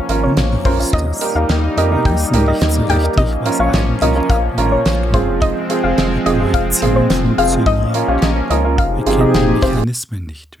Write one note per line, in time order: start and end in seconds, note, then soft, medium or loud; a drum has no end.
0.00 0.89 F3 medium
0.00 5.10 A#3 medium
0.00 0.91 C#4 medium
0.09 0.29 G#1 medium
0.09 0.30 C#4 medium
0.09 0.30 F4 medium
0.09 0.30 A#4 loud
0.09 closed hi-hat medium
0.23 0.32 C#5 medium
0.37 0.57 A#1 loud
0.37 snare loud
0.37 closed hi-hat medium
0.65 0.85 A#1 medium
0.65 0.76 C#4 medium
0.65 0.76 F4 medium
0.65 0.76 A#4 loud
0.65 0.74 C5 medium
0.65 kick loud
0.65 open hi-hat medium
0.80 0.93 C#4 medium
0.80 0.93 F4 medium
0.80 0.93 A#4 medium
0.93 1.13 D#2 loud
0.93 3.15 G3 medium
0.93 3.15 D#4 medium
0.93 1.02 D#5 loud
0.93 kick loud
0.93 closed hi-hat medium
1.21 1.32 D#4 medium
1.21 1.32 G4 medium
1.21 1.32 A#4 loud
1.21 closed hi-hat medium
1.35 1.45 D#2 loud
1.35 1.56 D#4 medium
1.35 1.56 G4 medium
1.35 1.56 A#4 medium
1.35 1.53 F5 medium
1.49 1.69 D#2 loud
1.49 snare loud
1.49 closed hi-hat medium
1.77 1.97 F2 medium
1.77 1.88 D#4 medium
1.77 1.88 G4 medium
1.77 1.88 A#4 loud
1.77 1.86 D#5 medium
1.77 closed hi-hat medium
1.92 2.12 D#4 medium
1.92 2.12 G4 medium
1.92 2.12 A#4 medium
2.05 2.25 D#2 loud
2.05 2.14 G5 medium
2.05 kick loud
2.05 closed hi-hat medium
2.33 2.53 C#2 loud
2.33 2.54 D#4 medium
2.33 2.54 G4 medium
2.33 2.54 A#4 loud
2.33 closed hi-hat medium
2.48 2.56 D#5 medium
2.61 2.81 D#2 loud
2.61 snare loud
2.61 closed hi-hat medium
2.89 3.09 D#2 loud
2.89 3.00 D#4 medium
2.89 3.00 G4 medium
2.89 3.00 A#4 loud
2.89 2.98 G5 medium
2.89 closed hi-hat medium
3.04 3.18 D#4 medium
3.04 3.18 G4 medium
3.04 3.18 A#4 medium
3.17 3.37 A#1 loud
3.17 9.84 F3 medium
3.17 5.12 C#4 medium
3.17 3.26 D#5 loud
3.17 kick loud
3.17 closed hi-hat medium
3.46 3.56 C#4 medium
3.46 3.56 F4 medium
3.46 3.56 A#4 loud
3.46 closed hi-hat medium
3.60 3.69 A#1 loud
3.60 3.80 C#4 medium
3.60 3.80 F4 medium
3.60 3.80 C#5 medium
3.60 3.77 F5 medium
3.73 3.93 A#1 loud
3.73 snare loud
3.73 closed hi-hat medium
4.02 4.21 C2 medium
4.02 4.12 C#4 medium
4.02 4.12 F4 medium
4.02 4.12 A#4 loud
4.02 4.11 D#5 medium
4.02 closed hi-hat medium
4.16 4.36 C#4 medium
4.16 4.36 F4 medium
4.16 4.36 A#4 medium
4.30 4.49 A#1 loud
4.30 4.39 F5 medium
4.30 kick loud
4.30 closed hi-hat medium
4.58 4.77 G#1 medium
4.58 4.78 C#4 medium
4.58 4.78 F4 medium
4.58 4.78 A#4 loud
4.58 closed hi-hat medium
4.72 4.81 C#5 medium
4.86 5.15 A#1 loud
4.86 snare loud
4.86 closed hi-hat medium
5.14 5.53 F1 medium
5.14 7.64 G#3 medium
5.14 5.59 C4 medium
5.14 7.64 C4 loud
5.14 5.59 F4 medium
5.14 5.59 G#4 loud
5.14 5.23 C5 medium
5.14 kick loud
5.14 closed hi-hat medium
5.42 5.51 D#5 loud
5.42 kick loud
5.42 closed hi-hat medium
5.70 5.80 C4 medium
5.70 5.80 F4 medium
5.70 5.80 G#4 medium
5.70 closed hi-hat medium
5.84 5.94 F1 medium
5.84 6.05 C4 medium
5.84 6.05 F4 medium
5.84 6.05 G#4 medium
5.84 6.01 F5 medium
5.98 6.18 F1 loud
5.98 snare loud
5.98 closed hi-hat medium
6.26 6.46 F1 loud
6.26 6.36 C4 medium
6.26 6.36 F4 medium
6.26 6.36 G#4 loud
6.26 6.35 D#5 medium
6.26 closed hi-hat medium
6.40 6.61 C4 medium
6.40 6.61 F4 medium
6.40 6.61 G#4 medium
6.54 6.74 F1 loud
6.54 6.63 F5 medium
6.54 kick loud
6.54 closed hi-hat medium
6.82 7.02 G1 medium
6.82 7.03 C4 medium
6.82 7.03 F4 medium
6.82 7.03 G#4 loud
6.82 closed hi-hat medium
6.96 7.05 C5 medium
7.10 7.30 F1 loud
7.10 snare loud
7.10 closed hi-hat medium
7.38 7.58 F1 loud
7.38 7.48 C4 medium
7.38 7.48 F4 medium
7.38 7.48 G#4 loud
7.38 7.47 F5 medium
7.38 closed hi-hat medium
7.52 7.66 C4 medium
7.52 7.66 F4 medium
7.52 7.66 G#4 medium
7.66 7.86 A#1 loud
7.66 8.77 A#3 medium
7.66 8.77 C#4 medium
7.66 7.75 D#5 loud
7.66 kick loud
7.66 closed hi-hat medium
7.94 8.05 C#4 medium
7.94 8.05 F4 medium
7.94 8.05 A#4 loud
7.94 closed hi-hat medium
8.08 8.18 A#1 loud
8.08 8.29 C#4 medium
8.08 8.29 F4 medium
8.08 8.29 G4 medium
8.08 8.26 F5 medium
8.22 8.42 A#1 loud
8.22 snare loud
8.22 closed hi-hat medium
8.50 8.80 C#2 loud
8.50 8.61 C#4 medium
8.50 8.61 F4 medium
8.50 8.61 A#4 loud
8.50 8.59 D#5 medium
8.50 closed hi-hat medium
8.64 8.78 C#4 medium
8.64 8.78 F4 medium
8.64 8.78 A#4 medium
8.78 8.98 F1 loud
8.78 9.84 C4 medium
8.78 9.84 D#4 medium
8.78 9.84 G4 medium
8.78 9.84 G#4 medium
8.78 8.87 F5 medium
8.78 kick loud
8.78 closed hi-hat medium
9.06 9.26 G1 medium
9.06 9.27 C4 medium
9.06 9.27 F4 medium
9.06 9.27 G#4 loud
9.06 closed hi-hat medium
9.20 9.29 D#5 medium
9.34 9.54 F1 loud
9.34 snare loud
9.34 closed hi-hat medium
9.62 9.82 F1 loud
9.62 9.73 C4 medium
9.62 9.73 F4 medium
9.62 9.73 G4 loud
9.62 9.71 C5 medium
9.62 kick loud
9.62 open hi-hat medium
9.77 9.84 C4 medium
9.77 9.84 F4 medium
9.77 9.84 G#4 medium